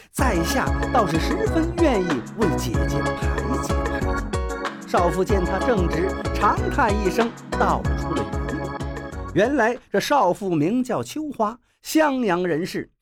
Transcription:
0.19 analog synth bass C#2, ambient pad C#3 G#3 E4, tonewheel organ C#4 E4 G#4 C#5, kick, high bongo, shaker
0.35 shaker
0.50 clean electric guitar C#4 E4 G#4, closed hi-hat, shaker
0.66 analog synth bass C#2, tonewheel organ C#4 E4 G#4 C#5, kick, shaker
0.83 cross-stick, shaker
0.99 high bongo, shaker
1.14 analog synth bass A#1, clean electric guitar C#4 E4 G#4, tonewheel organ C#4 E4 G#4 C#5, kick, closed hi-hat, low bongo, shaker
1.31 cross-stick, shaker
1.46 analog synth bass B1, ambient pad F#3 B3 D#4, tonewheel organ B3 D#4 F#4 B4, kick, high bongo, shaker
1.63 shaker
1.78 clean electric guitar D#4 F#4 B4, kick, closed hi-hat, shaker
1.94 tonewheel organ B3 D#4 F#4 B4, shaker
2.10 cross-stick, clap, shaker
2.27 shaker
2.42 analog synth bass B1, tonewheel organ B3 D#4 F#4 B4, clean electric guitar D#4 F#4 B4, cross-stick, closed hi-hat, low bongo, shaker
2.58 shaker
2.74 analog synth bass C#2, ambient pad C#3 G#3 E4, tonewheel organ C#4 E4 G#4 C#5, kick, high bongo, shaker
2.90 shaker
3.06 clean electric guitar E4 G#4 C#5, closed hi-hat, shaker
3.22 analog synth bass C#2, tonewheel organ C#4 E4 G#4 C#5, kick, shaker
3.38 cross-stick, shaker
3.54 high bongo, shaker
3.69 analog synth bass C#2, tonewheel organ C#4 E4 G#4 C#5, clean electric guitar E4 G#4 C#5, kick, closed hi-hat, low bongo, shaker
3.86 cross-stick, shaker
4.02 analog synth bass F#1, ambient pad F#3 C#4 A#4, tonewheel organ C#4 F#4 A#4 C#5, kick, high bongo, shaker
4.18 shaker
4.33 clean electric guitar F#4 A#4 C#5, kick, closed hi-hat, shaker
4.49 tonewheel organ C#4 F#4 A#4 C#5, shaker
4.66 cross-stick, clap, shaker
4.82 shaker
4.97 tonewheel organ C#4 F#4 A#4 C#5, clean electric guitar F#4 A#4 C#5, kick, cross-stick, closed hi-hat, low bongo, shaker
5.14 shaker
5.29 analog synth bass C#2, ambient pad C#3 G#3 E4, tonewheel organ C#4 E4 G#4 C#5, kick, high bongo, shaker
5.45 shaker
5.61 clean electric guitar E4 G#4 C#5, closed hi-hat, shaker
5.77 analog synth bass C#2, tonewheel organ C#4 E4 G#4 C#5, kick, shaker
5.93 cross-stick, shaker
6.09 high bongo, shaker
6.25 analog synth bass A#1, tonewheel organ C#4 E4 G#4 C#5, clean electric guitar E4 G#4 C#5, kick, closed hi-hat, low bongo, shaker
6.41 cross-stick, shaker
6.57 analog synth bass B1, ambient pad F#3 B3 D#4, tonewheel organ B3 D#4 F#4 B4, kick, high bongo, shaker
6.73 shaker
6.89 clean electric guitar D#4 F#4 B4, kick, closed hi-hat, shaker
7.05 tonewheel organ B3 D#4 F#4 B4, shaker
7.21 cross-stick, clap, shaker
7.37 shaker
7.52 analog synth bass B1, tonewheel organ B3 D#4 F#4 B4, clean electric guitar D#4 F#4 B4, cross-stick, closed hi-hat, low bongo, shaker
7.69 shaker
7.85 analog synth bass C#2, ambient pad C#3 G#3 E4, tonewheel organ C#4 E4 G#4 C#5, kick, high bongo, shaker
8.01 shaker
8.16 clean electric guitar C#4 E4 G#4, closed hi-hat, high bongo, shaker
8.33 analog synth bass C#2, tonewheel organ C#4 E4 G#4 C#5, kick, shaker
8.49 cross-stick, shaker
8.65 high bongo, shaker
8.80 analog synth bass C#2, clean electric guitar C#4 E4 G#4, tonewheel organ C#4 E4 G#4 C#5, kick, closed hi-hat, low bongo, shaker
8.97 cross-stick, shaker
9.12 analog synth bass F#1, ambient pad F#3 C#4 A#4, tonewheel organ C#4 F#4 A#4 C#5, kick, high bongo, shaker
9.28 shaker
9.44 clean electric guitar C#4 F#4 A#4, kick, closed hi-hat, shaker
9.60 tonewheel organ C#4 F#4 A#4 C#5, shaker
9.76 cross-stick, clap, shaker
9.92 high bongo, shaker
10.08 clean electric guitar C#4 F#4 A#4, tonewheel organ C#4 F#4 A#4 C#5, kick, closed hi-hat, low bongo, shaker
10.24 shaker

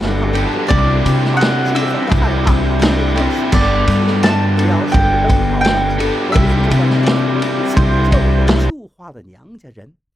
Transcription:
Already playing: upright bass G1, overdriven electric guitar G2 D3 G3 B3 D4 G4, steel-string acoustic guitar G3 B3, accordion D4 G4 A4 B4, mandolin D5
0.00 steel-string acoustic guitar D4 A4, snare, ride
0.33 overdriven electric guitar G2 D3 G3 B3 D4 G4, steel-string acoustic guitar B3 D4 A4, ride
0.67 steel-string acoustic guitar C3 G3 C4 D4 E4, overdriven electric guitar C3 E3 G3, accordion D4 E4 G4 C5, mandolin D5, kick, ride
0.71 upright bass C2, overdriven electric guitar E4 G4
1.05 upright bass C3, ride
1.25 snare
1.37 mandolin F#5
1.41 snare, ride
1.72 steel-string acoustic guitar C4 D4 E4, mandolin E5, ride
2.07 steel-string acoustic guitar G3 C4 D4 E4
2.12 upright bass C2, kick, ride
2.44 steel-string acoustic guitar C4 D4 E4, kick, ride
2.80 steel-string acoustic guitar G3 C4 D4 E4, snare, ride
3.16 overdriven electric guitar C3 E3 G3 E4 G4, steel-string acoustic guitar C4 D4 E4, ride
3.51 upright bass G1, overdriven electric guitar G2 D3 G3 B3 D4 G4, steel-string acoustic guitar G3 B3 D4 A4, accordion D4 G4 A4 B4, mandolin D5, kick, crash
3.87 upright bass G2, ride
4.07 snare
4.23 mandolin A5, snare, ride
4.57 steel-string acoustic guitar B3 D4 A4, ride
4.92 upright bass G1, steel-string acoustic guitar G3 B3 D4, mandolin G5, kick, ride
4.96 steel-string acoustic guitar A4
5.28 steel-string acoustic guitar B3 D4 A4, kick, ride
5.61 steel-string acoustic guitar G3, mandolin G5, ride
5.66 steel-string acoustic guitar B3 D4 A4, snare
5.98 overdriven electric guitar G2 D3 G3 B3 D4 G4, steel-string acoustic guitar D4 A4, ride
6.03 steel-string acoustic guitar B3
6.32 steel-string acoustic guitar C3 G3 C4 D4 E4, overdriven electric guitar C3 E3 G3 E4, accordion D4 E4 G4 C5, mandolin E5, kick, ride
6.36 upright bass C2, overdriven electric guitar G4
6.70 upright bass C3, ride
6.90 snare
7.03 mandolin D5, ride
7.08 snare
7.40 steel-string acoustic guitar C4 D4 E4, ride
7.75 upright bass C2, steel-string acoustic guitar G3 C4 D4 E4, mandolin C5, kick, ride
8.11 steel-string acoustic guitar C4 D4 E4, kick, ride
8.47 steel-string acoustic guitar G3 C4 D4 E4, snare, ride

